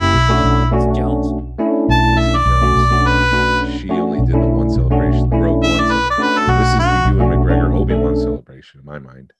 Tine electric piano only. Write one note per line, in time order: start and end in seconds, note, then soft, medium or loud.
0.00 0.14 A#3 medium
0.00 0.14 C#4 medium
0.00 0.15 E4 medium
0.00 0.15 G4 medium
0.29 0.62 A3 medium
0.29 0.62 C#4 medium
0.29 0.62 D4 medium
0.29 0.62 F#4 loud
0.71 1.37 A3 loud
0.71 1.37 C#4 medium
0.71 1.37 D4 medium
0.71 1.38 F#4 loud
1.58 2.34 A3 medium
1.58 2.35 C#4 medium
1.58 2.35 D4 medium
1.58 2.35 E4 loud
2.61 2.82 A3 medium
2.61 2.82 C#4 medium
2.61 2.82 D4 medium
2.61 2.83 F#4 medium
2.90 3.22 A3 medium
2.90 3.22 C#4 medium
2.90 3.23 D4 medium
2.90 3.23 F#4 medium
3.32 3.76 A3 medium
3.32 3.76 C#4 medium
3.32 3.76 D4 medium
3.32 3.76 F#4 medium
3.89 4.21 A3 medium
3.89 4.22 C#4 medium
3.89 4.22 D4 medium
3.89 4.22 F#4 loud
4.33 4.75 A3 medium
4.33 4.75 C#4 medium
4.33 4.75 D4 medium
4.33 4.75 E4 medium
4.90 5.22 A3 medium
4.90 5.23 C#4 medium
4.90 5.23 D4 medium
4.90 5.23 F#4 medium
5.31 5.97 A3 medium
5.31 5.97 C#4 medium
5.31 5.97 D4 medium
5.31 5.98 E4 medium
6.18 6.94 A3 medium
6.18 6.94 C#4 medium
6.18 6.95 D4 medium
6.18 6.95 F#4 medium
7.19 7.41 A3 loud
7.19 7.41 C#4 medium
7.19 7.41 D4 medium
7.19 7.42 F#4 loud
7.49 7.81 A3 medium
7.49 7.81 C#4 medium
7.49 7.81 D4 medium
7.49 7.82 F#4 medium
7.89 8.34 A3 medium
7.89 8.35 C#4 medium
7.89 8.35 D4 medium
7.89 8.35 A4 medium